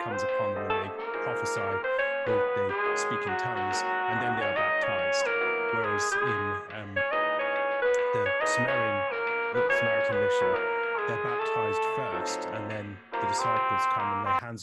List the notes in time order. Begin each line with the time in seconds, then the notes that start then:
Already playing: C2 F3 F4
0.11 C4 C5
0.27 A#1, hi-hat pedal, ride
0.55 D3 A3 G4 C5 D#5, muted upright bass stroke
0.70 G1 A3 A4, ride
0.97 A#3 A#4, snare
1.13 G#1 F3 A#3 D#4 G#4 C5, ride
1.56 C2, hi-hat pedal, ride
1.83 C4 C5, muted upright bass stroke, ride
1.98 D#2 C#4 C#5, hi-hat pedal, ride
2.25 D#3 G#3 B3 C#4 F#4 B4, snare, ride
2.41 C#2
2.69 G#3 G#4, muted upright bass stroke, kick, crash
2.84 B1 D#3 G#3 C#4 F#4 A#4, hi-hat pedal
3.27 A#1 F#3 F#4, ride
3.55 F#3 F#4, snare
3.70 F#1 D#3 G#3 C#4 F#4 A#4, snare, ride
3.98 kick
4.12 G#1, ride
4.41 C#4 C#5, snare
4.54 A1 D#3 G#3 C#4 D#4 F#4 C#5 D#5, hi-hat pedal, ride
4.83 C#4 C#5, ride
4.97 G#1, ride
5.25 A#3 A#4, snare, ride
5.40 A#1 F#3 B3 E4 A#4 C#5, hi-hat pedal
5.67 muted upright bass stroke, ride
5.83 B1 G#3 G#4, ride
6.11 G#3 G#4, muted upright bass stroke
6.26 C#2, snare, ride
6.54 kick
6.68 G#2, ride
6.97 C#4 C#5
7.12 A#2 E3 D#4 G#4 B4 D#5, hi-hat pedal, ride
7.39 C#4 C#5, ride
7.54 F#2, ride
7.70 snare
7.82 B3 B4, muted upright bass stroke, snare
7.97 E2, hi-hat pedal, ride
8.25 C#4 C#5, muted upright bass stroke, ride
8.40 D#2 E3 A#3 D#4 G#4 B4 D#5, ride
8.68 C#4 C#5, snare, ride
8.82 C#2
9.11 A#3 A#4, snare
9.26 B1, hi-hat pedal, ride
9.41 snare
9.54 B3 B4, snare
9.69 A#1 F#3 B3 C#4 E4 A#4 C#5, ride
9.84 snare
9.99 snare
10.12 G#1 B3 B4, ride
10.40 F#3 B3 E4 A#4 C#5, ride
10.54 B1 A#3 A#4, hi-hat pedal, ride
10.83 ride
10.97 C#2 G#3 G#4, ride
11.27 snare
11.40 F2 A3 A4, ride
11.83 C3, ride
11.97 A2
12.11 F2 F#3 C4 D#4 F4 A4
12.26 A2, hi-hat pedal, ride
12.55 ride
12.70 A#2, ride
13.12 D#2 C3 G3 A#3 F4 A#4 C5, hi-hat pedal, ride
13.39 C4, snare, ride
13.56 C#2, ride
13.98 A#1 A#3, ride
14.26 C4, muted upright bass stroke